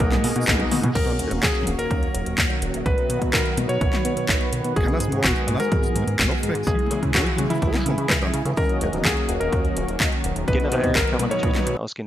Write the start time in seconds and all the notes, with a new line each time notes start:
Already playing: F#3 A#3 D#4 F#4 G#4 A#4 D#5 F#5 D#6
0.00 B1 B3, kick, closed hi-hat
0.12 clap, closed hi-hat, high tom
0.24 B2 A#3, open hi-hat
0.36 B2 B3 D#4 F#4 D#5, closed hi-hat
0.48 B1 B3, kick, clap, closed hi-hat
0.60 B3 D#4 F#4 D#5, closed hi-hat, high tom
0.71 B2 A#3, open hi-hat, mid tom
0.83 B2 B3, closed hi-hat, mid tom
0.95 D#2 D#3 F#3 A#3 C#4 F#4 A#4, kick, closed hi-hat, crash
1.07 closed hi-hat
1.19 D#1, closed hi-hat
1.31 D#1, closed hi-hat
1.43 D#2 G#4, kick, clap, closed hi-hat
1.55 closed hi-hat
1.67 D#1, closed hi-hat
1.79 D#1 A#4, closed hi-hat
1.91 D#2, kick, closed hi-hat
2.03 closed hi-hat
2.14 D#1, closed hi-hat
2.26 D#1, closed hi-hat
2.38 D#2, kick, clap, closed hi-hat
2.50 closed hi-hat
2.62 D#1, closed hi-hat
2.74 D#1, closed hi-hat
2.86 B1 B3 B4, kick, closed hi-hat
2.98 closed hi-hat
3.10 B2, closed hi-hat
3.22 B2, kick, closed hi-hat
3.33 B1 A#4, kick, clap, closed hi-hat
3.46 closed hi-hat
3.57 B2, closed hi-hat, high tom
3.69 B2 C#5, closed hi-hat
3.81 B1, kick, closed hi-hat
3.93 clap, closed hi-hat, high tom
4.05 B2, closed hi-hat
4.17 B2, closed hi-hat
4.29 B1, kick, clap, closed hi-hat
4.41 closed hi-hat
4.53 B2, closed hi-hat
4.64 B2, closed hi-hat
4.76 G#1 G#3 G#4, kick, closed hi-hat
4.88 closed hi-hat
5.00 G#2, closed hi-hat
5.12 G#2, closed hi-hat
5.24 G#1 F#4, kick, clap, closed hi-hat
5.36 closed hi-hat
5.48 G#2, closed hi-hat
5.60 G#2 A#4, closed hi-hat
5.72 G#1, kick, closed hi-hat
5.84 closed hi-hat
5.95 G#2, closed hi-hat
6.07 G#2, closed hi-hat
6.19 G#1, kick, clap, closed hi-hat
6.31 closed hi-hat
6.43 G#2, closed hi-hat
6.55 G#2, closed hi-hat
6.67 C#2 C#3 E3 E4 G#4, kick, closed hi-hat
6.79 closed hi-hat
6.91 C#3, closed hi-hat
7.03 C#3, kick, closed hi-hat
7.14 C#2 F#4, kick, clap, closed hi-hat
7.27 closed hi-hat
7.38 C#3, closed hi-hat, high tom
7.50 C#3 E4, closed hi-hat
7.62 C#2, kick, closed hi-hat
7.74 clap, closed hi-hat, high tom
7.86 C#3, closed hi-hat
7.98 C#3, closed hi-hat
8.10 C#2, kick, clap, closed hi-hat
8.22 closed hi-hat
8.34 C#3, closed hi-hat
8.45 C#3, closed hi-hat
8.57 D#2 D#3 F#3 A#3 C#4 F#4 A#4 D#5, kick, closed hi-hat
8.69 closed hi-hat
8.81 D#1, closed hi-hat
8.93 D#1 C#4 F#4 A#4 D#5, closed hi-hat
9.05 D#2 G#4, kick, clap, closed hi-hat
9.17 closed hi-hat
9.29 D#1 C#4 F#4 A#4 D#5, closed hi-hat
9.40 D#1 A#4, closed hi-hat
9.53 D#2, kick, closed hi-hat
9.65 closed hi-hat
9.76 D#1, closed hi-hat
9.88 D#1, closed hi-hat
10.00 D#2 C#4 F#4 A#4 D#5, kick, clap, closed hi-hat
10.12 C#4 F#4, closed hi-hat
10.24 D#1, closed hi-hat
10.36 D#1, closed hi-hat
10.48 B1 F#3 B3 D#4 F#4 B4 D#5, kick, closed hi-hat
10.60 closed hi-hat
10.72 B2, closed hi-hat
10.83 B2 B3 D#4 F#4 D#5, kick, closed hi-hat
10.95 B1 A#4, kick, clap, closed hi-hat
11.07 closed hi-hat
11.19 B2 B3 D#4 F#4 D#5, closed hi-hat, high tom
11.31 B2 C#5, closed hi-hat
11.43 B1, kick, closed hi-hat
11.55 clap, closed hi-hat, high tom
11.67 B2, closed hi-hat